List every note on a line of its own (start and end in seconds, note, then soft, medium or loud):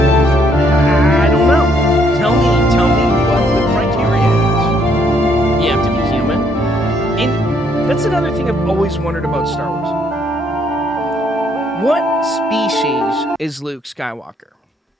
0.00 0.43 C#2 medium
0.00 0.43 C#3 medium
0.00 0.10 G3 soft
0.00 0.51 A3 medium
0.00 2.20 A3 medium
0.00 0.10 G4 soft
0.00 0.53 G4 medium
0.00 0.26 A4 medium
0.00 0.54 G5 medium
0.00 0.23 A5 medium
0.00 0.24 A5 medium
0.09 0.24 A3 medium
0.09 0.24 A4 soft
0.09 0.24 E5 soft
0.24 0.38 G3 soft
0.24 0.51 G4 medium
0.24 0.38 G4 soft
0.24 0.37 C#5 soft
0.24 0.52 G5 medium
0.24 0.32 G5 medium
0.38 0.53 A3 soft
0.38 0.53 A4 soft
0.38 0.52 E5 medium
0.52 1.28 D2 medium
0.52 1.29 D3 medium
0.52 0.66 F3 medium
0.52 1.37 A3 medium
0.52 1.11 D4 medium
0.52 2.24 F4 medium
0.52 0.66 F4 medium
0.52 1.08 D5 medium
0.52 1.10 D5 medium
0.52 0.66 F5 medium
0.52 1.39 F5 medium
0.67 0.82 A3 soft
0.67 0.82 D4 soft
0.67 0.81 D5 medium
0.81 0.96 F3 soft
0.81 0.96 F4 soft
0.81 0.95 F5 medium
0.95 1.10 A3 soft
0.95 1.10 D4 soft
0.95 1.09 D5 soft
1.09 1.24 F3 soft
1.09 1.38 E4 medium
1.09 1.24 F4 soft
1.09 1.38 E5 medium
1.09 1.39 E5 medium
1.09 1.23 F5 soft
1.24 1.39 A3 soft
1.24 1.39 D4 soft
1.24 1.38 D5 soft
1.38 2.14 D2 medium
1.38 2.14 D3 medium
1.38 1.53 F3 medium
1.38 2.22 A3 medium
1.38 1.95 F4 medium
1.38 1.53 F4 medium
1.38 1.53 F5 medium
1.38 2.23 F5 medium
1.38 2.22 F5 medium
1.53 1.67 A3 medium
1.53 1.67 D4 medium
1.53 1.67 D5 soft
1.67 1.81 F3 soft
1.67 1.81 F4 soft
1.67 1.80 F5 soft
1.81 1.96 A3 soft
1.81 1.96 D4 soft
1.81 1.95 D5 medium
1.95 2.10 F3 soft
1.95 2.10 F4 soft
1.95 2.09 F5 soft
2.09 2.24 A3 soft
2.09 2.24 D4 soft
2.09 2.23 D5 soft
2.23 3.00 A#1 medium
2.23 3.00 A#2 medium
2.23 3.81 A#3 medium
2.23 3.12 C4 medium
2.23 2.38 D4 medium
2.23 3.81 D4 medium
2.23 3.12 F4 medium
2.23 2.38 F4 medium
2.23 2.37 D5 medium
2.23 2.37 F5 medium
2.23 3.08 F5 medium
2.37 2.53 A#3 soft
2.37 2.52 D4 soft
2.37 2.52 D5 soft
2.51 2.67 D4 soft
2.51 2.67 F4 soft
2.51 2.66 F5 medium
2.51 2.84 F5 medium
2.65 2.82 A#3 soft
2.65 2.81 D4 soft
2.65 2.81 D5 soft
2.79 2.95 D4 soft
2.79 2.95 F4 soft
2.79 3.12 E5 medium
2.79 2.93 F5 soft
2.94 3.10 A#3 soft
2.94 3.10 D4 soft
2.94 3.09 D5 soft
3.09 3.86 G1 medium
3.09 3.86 G2 medium
3.09 3.24 G3 soft
3.09 3.95 A#3 medium
3.09 3.24 E4 soft
3.09 3.40 G4 medium
3.09 3.98 D5 medium
3.09 3.23 E5 soft
3.09 3.38 G5 medium
3.23 3.39 A#3 soft
3.23 3.39 D4 soft
3.23 3.38 D5 soft
3.37 3.53 G3 soft
3.37 3.54 E4 soft
3.37 3.69 C5 medium
3.37 3.53 E5 soft
3.37 3.67 C6 medium
3.37 3.45 C6 medium
3.52 3.68 A#3 soft
3.52 3.68 D4 soft
3.52 3.67 D5 soft
3.67 3.81 G3 soft
3.67 3.81 E4 soft
3.67 3.95 A#4 medium
3.67 3.80 E5 soft
3.67 3.95 A#5 medium
3.67 3.75 A#5 medium
3.82 3.97 A#3 soft
3.82 3.96 D4 soft
3.82 3.96 D5 soft
3.95 4.72 A1 medium
3.95 4.72 A2 medium
3.95 4.10 G3 soft
3.95 4.09 A3 medium
3.95 5.65 A3 soft
3.95 4.81 C#4 soft
3.95 4.10 E4 soft
3.95 4.80 G4 medium
3.95 4.83 C#5 soft
3.95 4.09 E5 medium
3.95 4.80 G5 medium
3.95 4.82 G5 medium
4.10 4.25 A3 soft
4.10 4.25 C#4 soft
4.10 4.24 C#5 soft
4.24 4.52 G3 medium
4.24 4.40 G3 soft
4.24 4.39 E4 soft
4.24 4.39 E5 soft
4.38 4.54 A3 soft
4.38 4.54 C#4 soft
4.38 4.53 C#5 soft
4.53 4.67 G3 soft
4.53 4.66 A#3 medium
4.53 4.67 E4 soft
4.53 4.66 E5 soft
4.67 4.82 A3 soft
4.67 4.82 C#4 soft
4.67 4.81 C#5 soft
4.81 5.57 D2 medium
4.81 5.57 D2 soft
4.81 4.96 F3 soft
4.81 5.66 A3 medium
4.81 4.96 D4 soft
4.81 5.68 D4 soft
4.81 5.65 F4 medium
4.81 5.67 D5 medium
4.81 4.95 F5 soft
4.81 5.66 F5 medium
4.96 5.11 A3 soft
4.96 5.11 F4 soft
4.96 5.10 D5 soft
5.10 5.25 F3 soft
5.10 5.25 D4 soft
5.10 5.25 F5 soft
5.25 5.40 A3 soft
5.25 5.40 F4 soft
5.25 5.39 D5 soft
5.39 5.53 F3 soft
5.39 5.53 D4 soft
5.39 5.52 F5 soft
5.53 5.68 A3 soft
5.53 5.68 F4 soft
5.53 5.67 D5 soft
5.67 6.51 G1 soft
5.67 6.51 G2 soft
5.67 6.51 A#3 soft
5.67 6.13 A#3 soft
5.67 6.52 A#3 soft
5.67 6.51 D4 medium
5.67 6.51 D4 soft
5.67 5.80 G4 medium
5.67 6.51 D5 soft
5.67 5.96 G5 medium
5.67 5.97 G5 medium
5.95 6.26 E4 medium
5.95 6.25 E5 medium
5.95 6.06 E5 soft
6.11 6.54 A3 soft
6.25 6.54 D4 soft
6.25 6.54 D5 soft
6.25 6.34 D5 soft
6.54 7.43 A1 soft
6.54 7.43 A2 soft
6.54 7.43 G3 soft
6.54 7.44 A3 soft
6.54 6.86 C#4 medium
6.54 7.43 G4 soft
6.54 7.46 G4 soft
6.54 7.44 A4 soft
6.54 6.84 C#5 soft
6.54 6.84 C#5 medium
6.54 7.47 E5 soft
6.84 7.16 F4 medium
6.84 7.14 F5 soft
6.84 7.15 F5 soft
7.14 7.46 E4 soft
7.14 7.45 E5 soft
7.14 7.44 E5 soft
7.44 9.04 D2 soft
7.44 8.29 D3 soft
7.44 8.92 F3 soft
7.44 9.01 A3 soft
7.44 8.92 A3 soft
7.44 8.35 D4 medium
7.44 9.04 F4 soft
7.44 8.92 F4 soft
7.44 9.01 A4 soft
7.44 8.34 D5 soft
7.44 8.95 D5 soft
8.35 8.63 F3 soft
8.65 8.95 E3 soft
8.95 9.24 D3 soft
9.24 10.95 D4 soft
9.24 9.55 A4 medium
9.24 10.13 F5 soft
9.24 10.08 A5 soft
9.53 9.82 F4 medium
9.83 10.10 E4 medium
10.11 10.41 D4 medium
10.11 12.71 G5 soft
10.11 10.99 A#5 soft
10.40 10.69 F4 medium
10.69 10.99 D4 medium
10.98 11.58 A3 medium
10.98 12.73 C#4 soft
10.98 13.36 A5 medium
11.56 11.85 C#4 medium
11.85 12.70 E4 medium
12.72 13.36 D4 medium
12.72 13.00 A4 medium
12.72 13.36 F5 soft
13.01 13.14 G4 medium
13.29 13.36 F4 medium